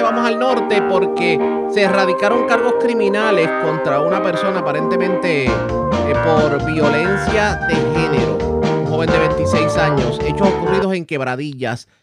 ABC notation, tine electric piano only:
X:1
M:4/4
L:1/8
Q:1/4=133
K:Cdor
V:1 name="Tine electric piano"
[B,EGB] [B,EGB] [B,EGB] [B,EGB] [B,EGB] [B,EGA] [B,EGB] [B,EGB] | [CEGc] [CEGc] [CEGA] [CEGc] [CEGc] [CEGc] [CEGB] [CEGe] | [CEGc] [CEGc] [CEGc] [CEGc] [CEGc] [CEGc] [CEGc] [CEGc] | [B,DFB] [B,DFA] [B,DFA] [B,DFB] [B,DFB] [B,DFB] [B,DFB] [B,DFB] |
[B,EGB] [B,EGB] [B,EGB] [B,EGB] [B,EGc] [B,EGA] [B,EGB] [B,EGA] | [A,D^FA] [A,DFA] [A,DFA] [A,DFA] [A,DFA] [A,DFA] [A,DFA] [A,DFc] |]